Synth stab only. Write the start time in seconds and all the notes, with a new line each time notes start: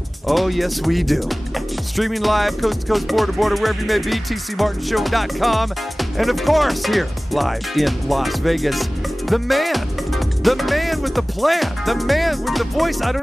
4.97 C4 D#4 F4 G#4
5.76 C4 D#4 F4 G#4
6.38 C4 D#4 F4 G4
6.84 C4 D#4 F4 G#4
7.64 C4 D#4 F4 G#4
8.25 C4 D#4 F4 G4
8.72 C4 D#4 F4 G#4
9.51 C4 D#4 F4 G#4
10.12 C4 D#4 F4 G4
10.59 C4 D#4 F4 G#4
11.77 C4 D#4 F4 G#4
12.47 A#3 D#4 F4 A#4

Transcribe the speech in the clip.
Oh, yes, we do. Streaming live, coast to coast, border to border, wherever you may be, tcmartinshow.com. And of course, here live in Las Vegas, the man, the man with the plan, the man with the voice. I don't